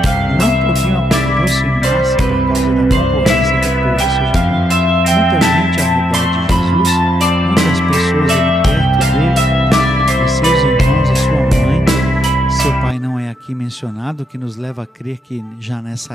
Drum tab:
HH |xxxxxx|xxxxxx|xxxxxx|xxxxxx|
SD |---o--|---o--|---o--|---o--|
BD |o-----|o-o---|o-----|o-----|

HH |xxxxxx|xxxxxx|
SD |---o--|---o--|
BD |o-----|o-o---|